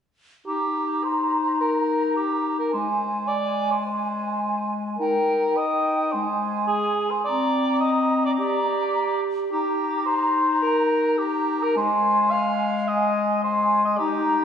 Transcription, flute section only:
0.47 2.70 A#5 soft
2.71 4.98 G#5 soft
5.00 6.10 G5 soft
6.13 7.26 G#5 soft
7.25 9.18 A#5 soft
9.49 10.58 A#5 soft
10.62 11.16 A#5 soft
11.17 11.73 A#5 soft
11.75 12.67 G#5 soft
12.89 13.42 G#5 soft
13.43 13.99 G#5 soft
13.99 14.44 A#5 soft

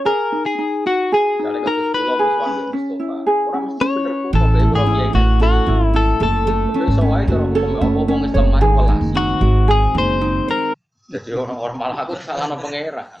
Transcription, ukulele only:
0.00 0.10 C#4 medium
0.00 0.85 F#4 soft
0.00 0.10 C#5 medium
0.05 1.12 G#4 medium
0.32 0.57 D#4 medium
0.58 1.38 D#4 medium
0.86 2.25 F#4 soft
1.12 2.19 G#4 medium
1.39 1.64 D#4 medium
1.66 2.24 D#4 medium
2.19 3.25 G#4 medium
2.46 2.73 C#4 soft
2.73 3.53 C#4 medium
2.99 4.39 E4 soft
3.27 4.33 G#4 medium
3.54 3.80 C#4 medium
3.81 6.75 C#4 medium
4.07 4.39 B4 medium
4.60 4.86 E4 soft
4.87 5.14 E4 medium
5.15 5.67 F#4 soft
5.41 6.21 A4 medium
5.68 5.93 E4 medium
5.94 6.26 E4 medium
6.21 6.47 A4 medium
6.48 7.54 A4 medium
6.75 7.01 C#4 soft
7.02 7.80 C#4 medium
7.29 9.42 F#4 soft
7.55 8.34 A4 medium
7.81 8.07 C#4 medium
8.08 8.67 C#4 medium
8.34 8.66 C#5 medium
8.61 9.68 G#4 medium
8.89 9.14 D#4 soft
9.16 9.93 D#4 medium
9.42 10.74 F#4 soft
9.68 10.74 G#4 medium
9.95 10.20 D#4 medium
10.22 10.74 D#4 medium
10.48 10.74 C5 medium

